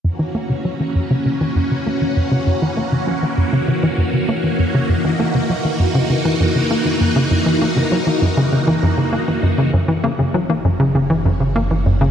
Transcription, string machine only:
\new Staff \with { instrumentName = "String machine" } { \time 4/4 \key fis \mixolydian \tempo 4 = 99 << { <e ais fis'>1~ | <e ais fis'>1~ | <e ais fis'>1~ | <e ais fis'>1 |
<e ais fis'>1 | } \\ { cis'1~ | cis'1 | dis'1~ | dis'1 |
cis'1 | } >> }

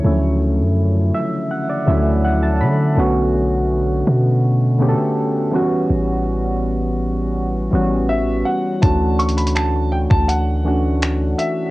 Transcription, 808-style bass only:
\new Staff \with { instrumentName = "808-style bass" } { \clef bass \time 4/4 \key d \major \tempo 4 = 82 d,8. fis,8. r4 d,4 d8 | b,,4. b,4~ b,16 r4 r16 | a,,2~ a,,8 a,,4 r8 | d,4.~ d,16 d,4.~ d,16 r8 | }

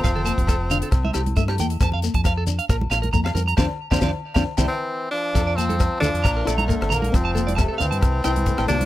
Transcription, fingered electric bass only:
\new Staff \with { instrumentName = "Fingered electric bass" } { \clef bass \time 4/4 \key f \major \tempo 4 = 135 f,,8. f,,4~ f,,16 c,8 c,8 g,8 e,8 | f,8. f,4~ f,16 bes,,8 bes,,8 f,8 f,8 | f,16 r8 f,16 f,16 r8 f,16 r16 c,16 r4. | f,4. d,16 f,16 bes,,8 bes,,8. g,,16 bes,,8 |
f,,4. d,16 g,16 c,8 c,8. a,,16 c,8 | }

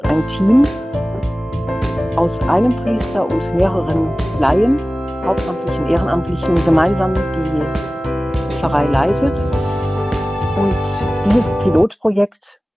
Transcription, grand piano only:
<<
  \new Staff \with { instrumentName = "Grand piano" } { \time 4/4 \key g \mixolydian \tempo 4 = 101 << { r1 | r2 r8 <f' d''>16 <g' e''>8 <e' c''>8 r16 | r1 | r1 |
r1 | } \\ { <c' e' a' c''>8. <c' e' a' c''>8. <c' e' a' d''>4~ <c' e' a' d''>16 <c' e' a' c''>8 <c' e' a' d''>8. | <c' f' a' c''>8. <c' f' a' d''>8. <c' f' a' c''>4~ <c' f' a' c''>16 r8. <c' e' g' c''>8~ | <c' e' g' c''>8. <c' e' g' b'>8. <c' e' g' c''>4~ <c' e' g' c''>16 <c' e' g' c''>8 <c' e' g' c''>8. | <c' e' g' c''>8. <c' e' g' c''>8. <c' e' g' b'>4~ <c' e' g' b'>16 <c' e' g' b'>8 <c' e' g' b'>8. |
<b d' g' a'>8. <b d' g' a'>4 <b d' g' a'>8. <b d' g' bes' b'>8. <b d' g' b'>8. | } >> }
  \new Staff \with { instrumentName = "Grand piano" } { \clef bass \time 4/4 \key g \mixolydian a,4. r2 r8 | a,4. r2 c8~ | c4 r2 r8 c8~ | c4 r2. |
g,4. r2 r8 | }
>>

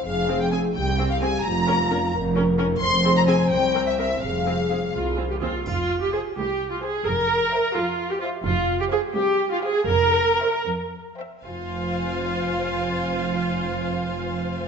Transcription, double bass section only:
\new Staff \with { instrumentName = "Double bass section" } { \clef bass \time 6/8 \key f \minor \tempo 4. = 85 f,,4. c,4. | f,,4. f,,4. | f,,4. c,4. | f,,4. c,4. |
f,,4 r2 | f,,4 r2 | f,,4 r2 | f,,4 r2 |
f,,2.~ | f,,2. | }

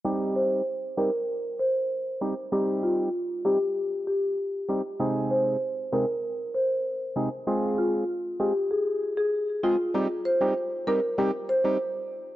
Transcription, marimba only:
\new Staff \with { instrumentName = "Marimba" } { \time 4/4 \key c \minor \tempo 4 = 97 r8 c''16 r8. bes'16 r8. c''16 r4 r16 | r8 f'16 r8. g'16 r8. g'16 r4 r16 | r8 c''16 r8. bes'16 r8. c''16 r4 r16 | r8 f'16 r8. g'16 r16 aes'16 r8 aes'16 r8 f'16 r16 |
r8 c''16 r8. bes'16 r8. c''16 r4 r16 | }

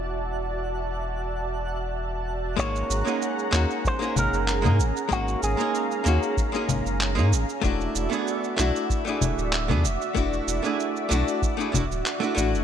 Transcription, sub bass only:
\new Staff \with { instrumentName = "Sub bass" } { \clef bass \time 4/4 \key gis \phrygian \tempo 4 = 95 e,,1 | gis,,8 gis,,16 r8. dis,16 r8. gis,,16 fis,,8 gis,16 gis,,16 r16 | gis,,8 gis,,16 r8. dis,16 r8. gis,,16 fis,,8 gis,16 gis,,16 r16 | e,,8 e,,16 r8. b,,16 r8. e,,16 d,,8 e,16 e,,16 r16 |
e,,8 e,,16 r8. b,,16 r8. e,,16 d,,16 r8 a,,16 e,,16 | }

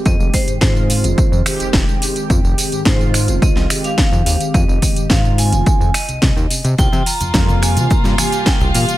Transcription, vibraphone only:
\new Staff \with { instrumentName = "Vibraphone" } { \time 4/4 \key f \minor \tempo 4 = 107 ees''8 c''8 c''2 r4 | r4 c''4 ees''8. f''8. f''8 | ees''8 ees''8 f''8 aes''4 ees''4. | g''8 bes''4 aes''8 bes''8 aes''8 g''8 f''8 | }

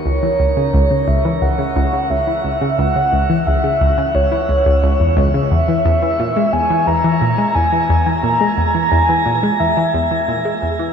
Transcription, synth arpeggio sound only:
\new Staff \with { instrumentName = "Synth arpeggio sound" } { \clef bass \time 4/4 \key e \lydian \tempo 4 = 88 cis,16 e16 cis,16 cis16 cis,16 cis16 cis,16 e16 cis,16 cis16 cis,16 cis16 cis,16 e16 cis,16 cis16 | cis,16 cis16 cis,16 e16 cis,16 cis16 cis,16 cis16 cis,16 e16 cis,16 cis,16 cis,16 e,16 cis,16 cis16 | e,16 e16 e,16 e16 ais,16 gis16 e,16 e16 e,16 e16 ais,16 gis16 e,16 e16 e,16 e16 | ais,16 gis16 e,16 e16 e,16 e16 ais,16 gis16 e,16 e16 e,16 e16 ais,16 gis16 e,16 e16 | }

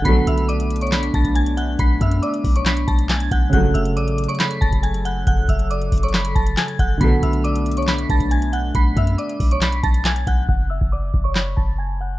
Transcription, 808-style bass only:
\new Staff \with { instrumentName = "808-style bass" } { \clef bass \time 4/4 \key b \dorian \tempo 4 = 138 b,,8 b,,2 b,,4. | b,,8 fis,8 r8 b,,4 b,,4 b,,8 | fis,,8 fis,,8 a,,8. r8. fis,,4. | fis,,8 fis,,4 fis,,4 fis,,8 r8 fis,,8 |
b,,8 b,,2 b,,4. | b,,8 fis,8 r8 b,,4 b,,4 b,,8 | fis,,8. fis,,8. fis,,4 fis,,4. | }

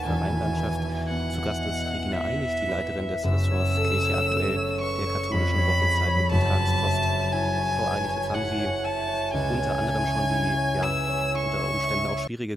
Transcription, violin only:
\new Staff \with { instrumentName = "Violin" } { \time 3/4 \key fis \dorian \tempo 4 = 59 gis''4 fis''4 e''4 | e'''4. cis'''8 b''4 | a''4 gis''4 fis''8 a''8 | \key cis \minor gis''4. e'''8 cis'''4 | }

